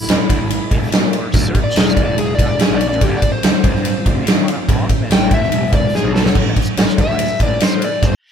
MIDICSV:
0, 0, Header, 1, 5, 480
1, 0, Start_track
1, 0, Key_signature, 0, "minor"
1, 0, Tempo, 418118
1, 1541, Time_signature, 4, 2, 24, 8
1, 9356, End_track
2, 0, Start_track
2, 0, Title_t, "Electric slide guitar"
2, 0, Program_c, 0, 29
2, 0, Note_on_c, 0, 64, 89
2, 809, Note_off_c, 0, 64, 0
2, 1879, Note_on_c, 0, 74, 93
2, 2026, Note_off_c, 0, 74, 0
2, 2039, Note_on_c, 0, 68, 83
2, 2186, Note_off_c, 0, 68, 0
2, 2191, Note_on_c, 0, 74, 95
2, 2338, Note_off_c, 0, 74, 0
2, 2352, Note_on_c, 0, 74, 79
2, 2502, Note_off_c, 0, 74, 0
2, 2511, Note_on_c, 0, 68, 97
2, 2662, Note_off_c, 0, 68, 0
2, 2695, Note_on_c, 0, 74, 90
2, 2830, Note_off_c, 0, 74, 0
2, 2844, Note_on_c, 0, 74, 97
2, 2989, Note_off_c, 0, 74, 0
2, 3009, Note_on_c, 0, 68, 94
2, 3151, Note_off_c, 0, 68, 0
2, 3156, Note_on_c, 0, 74, 94
2, 3305, Note_off_c, 0, 74, 0
2, 3322, Note_on_c, 0, 74, 88
2, 3468, Note_off_c, 0, 74, 0
2, 3484, Note_on_c, 0, 67, 99
2, 3629, Note_off_c, 0, 67, 0
2, 3635, Note_on_c, 0, 74, 96
2, 3785, Note_off_c, 0, 74, 0
2, 3810, Note_on_c, 0, 72, 95
2, 4728, Note_off_c, 0, 72, 0
2, 5883, Note_on_c, 0, 79, 99
2, 6106, Note_off_c, 0, 79, 0
2, 6129, Note_on_c, 0, 76, 99
2, 6581, Note_off_c, 0, 76, 0
2, 6595, Note_on_c, 0, 74, 95
2, 6821, Note_off_c, 0, 74, 0
2, 6833, Note_on_c, 0, 68, 101
2, 7060, Note_off_c, 0, 68, 0
2, 7064, Note_on_c, 0, 69, 96
2, 7295, Note_off_c, 0, 69, 0
2, 8047, Note_on_c, 0, 76, 105
2, 8500, Note_off_c, 0, 76, 0
2, 8527, Note_on_c, 0, 74, 93
2, 8747, Note_off_c, 0, 74, 0
2, 8762, Note_on_c, 0, 72, 92
2, 8984, Note_off_c, 0, 72, 0
2, 9005, Note_on_c, 0, 74, 77
2, 9225, Note_off_c, 0, 74, 0
2, 9257, Note_on_c, 0, 72, 87
2, 9356, Note_off_c, 0, 72, 0
2, 9356, End_track
3, 0, Start_track
3, 0, Title_t, "Tonewheel organ"
3, 0, Program_c, 1, 16
3, 0, Note_on_c, 1, 56, 68
3, 0, Note_on_c, 1, 64, 66
3, 0, Note_on_c, 1, 74, 69
3, 1512, Note_off_c, 1, 56, 0
3, 1512, Note_off_c, 1, 64, 0
3, 1513, Note_off_c, 1, 74, 0
3, 1543, Note_on_c, 1, 65, 66
3, 1546, Note_on_c, 1, 69, 64
3, 1551, Note_on_c, 1, 75, 64
3, 1697, Note_on_c, 1, 74, 71
3, 1699, Note_on_c, 1, 64, 64
3, 1700, Note_on_c, 1, 68, 71
3, 1702, Note_off_c, 1, 65, 0
3, 1704, Note_off_c, 1, 69, 0
3, 1706, Note_off_c, 1, 75, 0
3, 3430, Note_off_c, 1, 74, 0
3, 3443, Note_on_c, 1, 74, 68
3, 3444, Note_off_c, 1, 64, 0
3, 3444, Note_on_c, 1, 65, 65
3, 3445, Note_off_c, 1, 68, 0
3, 3449, Note_on_c, 1, 60, 67
3, 5353, Note_off_c, 1, 74, 0
3, 5354, Note_off_c, 1, 65, 0
3, 5356, Note_off_c, 1, 60, 0
3, 5367, Note_on_c, 1, 57, 68
3, 5367, Note_on_c, 1, 67, 64
3, 5371, Note_on_c, 1, 72, 62
3, 6324, Note_off_c, 1, 67, 0
3, 6325, Note_off_c, 1, 57, 0
3, 6327, Note_off_c, 1, 72, 0
3, 6344, Note_on_c, 1, 64, 72
3, 6344, Note_on_c, 1, 74, 66
3, 6348, Note_on_c, 1, 56, 71
3, 7292, Note_off_c, 1, 74, 0
3, 7293, Note_off_c, 1, 64, 0
3, 7295, Note_off_c, 1, 56, 0
3, 7303, Note_on_c, 1, 57, 61
3, 7305, Note_on_c, 1, 72, 62
3, 7310, Note_on_c, 1, 67, 58
3, 9356, Note_off_c, 1, 57, 0
3, 9356, Note_off_c, 1, 67, 0
3, 9356, Note_off_c, 1, 72, 0
3, 9356, End_track
4, 0, Start_track
4, 0, Title_t, "Picked electric bass"
4, 0, Program_c, 2, 34
4, 105, Note_on_c, 2, 28, 88
4, 199, Note_off_c, 2, 28, 0
4, 341, Note_on_c, 2, 38, 85
4, 437, Note_off_c, 2, 38, 0
4, 469, Note_on_c, 2, 32, 78
4, 658, Note_off_c, 2, 32, 0
4, 816, Note_on_c, 2, 28, 80
4, 1010, Note_off_c, 2, 28, 0
4, 1538, Note_on_c, 2, 38, 100
4, 1732, Note_off_c, 2, 38, 0
4, 2029, Note_on_c, 2, 28, 94
4, 2219, Note_off_c, 2, 28, 0
4, 2257, Note_on_c, 2, 40, 90
4, 2355, Note_off_c, 2, 40, 0
4, 2385, Note_on_c, 2, 28, 92
4, 2962, Note_off_c, 2, 28, 0
4, 3104, Note_on_c, 2, 35, 77
4, 3349, Note_off_c, 2, 35, 0
4, 3349, Note_on_c, 2, 33, 91
4, 3443, Note_off_c, 2, 33, 0
4, 3461, Note_on_c, 2, 38, 97
4, 3654, Note_off_c, 2, 38, 0
4, 3948, Note_on_c, 2, 38, 98
4, 4042, Note_off_c, 2, 38, 0
4, 4177, Note_on_c, 2, 36, 89
4, 4275, Note_off_c, 2, 36, 0
4, 4300, Note_on_c, 2, 43, 93
4, 4494, Note_off_c, 2, 43, 0
4, 4664, Note_on_c, 2, 38, 80
4, 4856, Note_off_c, 2, 38, 0
4, 5381, Note_on_c, 2, 33, 92
4, 5574, Note_off_c, 2, 33, 0
4, 5861, Note_on_c, 2, 33, 98
4, 6054, Note_off_c, 2, 33, 0
4, 6097, Note_on_c, 2, 45, 85
4, 6195, Note_off_c, 2, 45, 0
4, 6217, Note_on_c, 2, 29, 90
4, 6315, Note_off_c, 2, 29, 0
4, 6338, Note_on_c, 2, 28, 110
4, 6821, Note_off_c, 2, 28, 0
4, 6930, Note_on_c, 2, 35, 80
4, 7179, Note_on_c, 2, 28, 78
4, 7197, Note_off_c, 2, 35, 0
4, 7276, Note_off_c, 2, 28, 0
4, 7294, Note_on_c, 2, 33, 94
4, 7489, Note_off_c, 2, 33, 0
4, 7783, Note_on_c, 2, 33, 83
4, 7878, Note_off_c, 2, 33, 0
4, 8014, Note_on_c, 2, 31, 75
4, 8113, Note_off_c, 2, 31, 0
4, 8149, Note_on_c, 2, 38, 85
4, 8338, Note_off_c, 2, 38, 0
4, 8491, Note_on_c, 2, 33, 83
4, 8687, Note_off_c, 2, 33, 0
4, 9211, Note_on_c, 2, 31, 89
4, 9356, Note_off_c, 2, 31, 0
4, 9356, End_track
5, 0, Start_track
5, 0, Title_t, "Drums"
5, 97, Note_on_c, 9, 51, 96
5, 114, Note_on_c, 9, 38, 110
5, 212, Note_off_c, 9, 51, 0
5, 229, Note_off_c, 9, 38, 0
5, 339, Note_on_c, 9, 36, 82
5, 342, Note_on_c, 9, 51, 84
5, 454, Note_off_c, 9, 36, 0
5, 456, Note_off_c, 9, 51, 0
5, 578, Note_on_c, 9, 51, 92
5, 693, Note_off_c, 9, 51, 0
5, 818, Note_on_c, 9, 36, 85
5, 818, Note_on_c, 9, 51, 66
5, 933, Note_off_c, 9, 36, 0
5, 933, Note_off_c, 9, 51, 0
5, 1057, Note_on_c, 9, 51, 86
5, 1075, Note_on_c, 9, 38, 106
5, 1172, Note_off_c, 9, 51, 0
5, 1189, Note_off_c, 9, 38, 0
5, 1296, Note_on_c, 9, 51, 73
5, 1411, Note_off_c, 9, 51, 0
5, 1535, Note_on_c, 9, 51, 74
5, 1537, Note_on_c, 9, 36, 100
5, 1650, Note_off_c, 9, 51, 0
5, 1652, Note_off_c, 9, 36, 0
5, 1776, Note_on_c, 9, 51, 67
5, 1777, Note_on_c, 9, 36, 87
5, 1890, Note_off_c, 9, 51, 0
5, 1892, Note_off_c, 9, 36, 0
5, 2019, Note_on_c, 9, 51, 81
5, 2037, Note_on_c, 9, 38, 111
5, 2134, Note_off_c, 9, 51, 0
5, 2151, Note_off_c, 9, 38, 0
5, 2258, Note_on_c, 9, 36, 87
5, 2260, Note_on_c, 9, 51, 69
5, 2373, Note_off_c, 9, 36, 0
5, 2374, Note_off_c, 9, 51, 0
5, 2499, Note_on_c, 9, 51, 78
5, 2614, Note_off_c, 9, 51, 0
5, 2739, Note_on_c, 9, 36, 90
5, 2743, Note_on_c, 9, 51, 76
5, 2854, Note_off_c, 9, 36, 0
5, 2858, Note_off_c, 9, 51, 0
5, 2977, Note_on_c, 9, 51, 79
5, 2994, Note_on_c, 9, 38, 102
5, 3092, Note_off_c, 9, 51, 0
5, 3109, Note_off_c, 9, 38, 0
5, 3220, Note_on_c, 9, 51, 76
5, 3335, Note_off_c, 9, 51, 0
5, 3456, Note_on_c, 9, 51, 77
5, 3459, Note_on_c, 9, 36, 82
5, 3571, Note_off_c, 9, 51, 0
5, 3574, Note_off_c, 9, 36, 0
5, 3696, Note_on_c, 9, 51, 72
5, 3698, Note_on_c, 9, 36, 83
5, 3811, Note_off_c, 9, 51, 0
5, 3813, Note_off_c, 9, 36, 0
5, 3938, Note_on_c, 9, 51, 94
5, 3955, Note_on_c, 9, 38, 115
5, 4052, Note_off_c, 9, 51, 0
5, 4070, Note_off_c, 9, 38, 0
5, 4177, Note_on_c, 9, 51, 74
5, 4178, Note_on_c, 9, 36, 91
5, 4292, Note_off_c, 9, 51, 0
5, 4293, Note_off_c, 9, 36, 0
5, 4311, Note_on_c, 9, 38, 31
5, 4417, Note_on_c, 9, 51, 90
5, 4426, Note_off_c, 9, 38, 0
5, 4531, Note_off_c, 9, 51, 0
5, 4660, Note_on_c, 9, 36, 87
5, 4660, Note_on_c, 9, 51, 74
5, 4774, Note_off_c, 9, 36, 0
5, 4775, Note_off_c, 9, 51, 0
5, 4899, Note_on_c, 9, 51, 97
5, 4916, Note_on_c, 9, 38, 110
5, 5014, Note_off_c, 9, 51, 0
5, 5031, Note_off_c, 9, 38, 0
5, 5142, Note_on_c, 9, 51, 84
5, 5257, Note_off_c, 9, 51, 0
5, 5380, Note_on_c, 9, 36, 94
5, 5381, Note_on_c, 9, 51, 85
5, 5494, Note_off_c, 9, 36, 0
5, 5496, Note_off_c, 9, 51, 0
5, 5617, Note_on_c, 9, 51, 73
5, 5619, Note_on_c, 9, 36, 84
5, 5732, Note_off_c, 9, 51, 0
5, 5733, Note_off_c, 9, 36, 0
5, 5860, Note_on_c, 9, 51, 83
5, 5878, Note_on_c, 9, 38, 111
5, 5975, Note_off_c, 9, 51, 0
5, 5992, Note_off_c, 9, 38, 0
5, 6095, Note_on_c, 9, 51, 67
5, 6096, Note_on_c, 9, 36, 90
5, 6210, Note_off_c, 9, 51, 0
5, 6211, Note_off_c, 9, 36, 0
5, 6236, Note_on_c, 9, 38, 28
5, 6334, Note_on_c, 9, 51, 87
5, 6351, Note_off_c, 9, 38, 0
5, 6449, Note_off_c, 9, 51, 0
5, 6571, Note_on_c, 9, 51, 67
5, 6575, Note_on_c, 9, 36, 94
5, 6686, Note_off_c, 9, 51, 0
5, 6689, Note_off_c, 9, 36, 0
5, 6830, Note_on_c, 9, 38, 61
5, 6944, Note_off_c, 9, 38, 0
5, 7070, Note_on_c, 9, 38, 92
5, 7185, Note_off_c, 9, 38, 0
5, 7186, Note_on_c, 9, 38, 99
5, 7292, Note_on_c, 9, 49, 95
5, 7294, Note_on_c, 9, 36, 91
5, 7301, Note_off_c, 9, 38, 0
5, 7407, Note_off_c, 9, 49, 0
5, 7409, Note_off_c, 9, 36, 0
5, 7534, Note_on_c, 9, 51, 66
5, 7535, Note_on_c, 9, 36, 84
5, 7649, Note_off_c, 9, 51, 0
5, 7650, Note_off_c, 9, 36, 0
5, 7775, Note_on_c, 9, 51, 93
5, 7792, Note_on_c, 9, 38, 110
5, 7889, Note_off_c, 9, 51, 0
5, 7907, Note_off_c, 9, 38, 0
5, 8015, Note_on_c, 9, 51, 74
5, 8016, Note_on_c, 9, 36, 86
5, 8129, Note_off_c, 9, 51, 0
5, 8131, Note_off_c, 9, 36, 0
5, 8155, Note_on_c, 9, 38, 27
5, 8250, Note_on_c, 9, 51, 92
5, 8269, Note_off_c, 9, 38, 0
5, 8365, Note_off_c, 9, 51, 0
5, 8494, Note_on_c, 9, 51, 70
5, 8495, Note_on_c, 9, 36, 83
5, 8609, Note_off_c, 9, 51, 0
5, 8610, Note_off_c, 9, 36, 0
5, 8728, Note_on_c, 9, 51, 91
5, 8745, Note_on_c, 9, 38, 101
5, 8843, Note_off_c, 9, 51, 0
5, 8860, Note_off_c, 9, 38, 0
5, 8974, Note_on_c, 9, 51, 80
5, 9089, Note_off_c, 9, 51, 0
5, 9212, Note_on_c, 9, 51, 77
5, 9214, Note_on_c, 9, 36, 88
5, 9327, Note_off_c, 9, 51, 0
5, 9329, Note_off_c, 9, 36, 0
5, 9356, End_track
0, 0, End_of_file